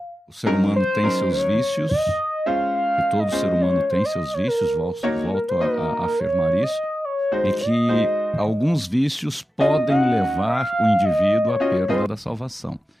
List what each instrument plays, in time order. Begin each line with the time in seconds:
Already playing: analog synth lead F5
0.46 grand piano F#3 C#4 D#4 A#4
0.76 analog synth lead C5
1.03 grand piano F#3 C#4 D#4 A#4
1.32 analog synth lead C#5
1.89 analog synth lead D#5
2.46 grand piano G#3 C#4 F4 C5, analog synth lead F5
2.75 analog synth lead F5
3.19 analog synth lead D#5
3.32 grand piano G#3 C#4 F4 C5
3.61 analog synth lead C#5
3.90 analog synth lead C5
4.05 analog synth lead D#5
4.34 analog synth lead C#5
4.47 analog synth lead A#4
5.03 grand piano A#3 D#4 F#4 C#5
5.34 analog synth lead A#4
5.49 analog synth lead C5
5.60 grand piano A#3 D#4 F#4 D#5, analog synth lead A#4
6.19 analog synth lead C#5
6.63 analog synth lead D#5
7.05 analog synth lead C#5
7.32 grand piano G#3 D#4 F#4 C5, analog synth lead C5
7.61 analog synth lead D#5
7.88 grand piano G#3 D#4 F#4 C5
9.60 grand piano C#4 F4 F#4 D#5, analog synth lead D#5
9.88 grand piano C#4 D#4 F#4 D#5, analog synth lead F#5
10.47 analog synth lead F5
11.05 analog synth lead D#5
11.48 analog synth lead C#5
11.60 grand piano C#4 F4 F#4 D#5
11.89 grand piano C4 F4 G#4 D#5, analog synth lead C5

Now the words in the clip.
o ser humano tem seus vícios, que todo ser humano tem seus vícios, volto, volto a, a afirmar isso, e que alguns vícios podem levar o indivíduo à perda da salvação.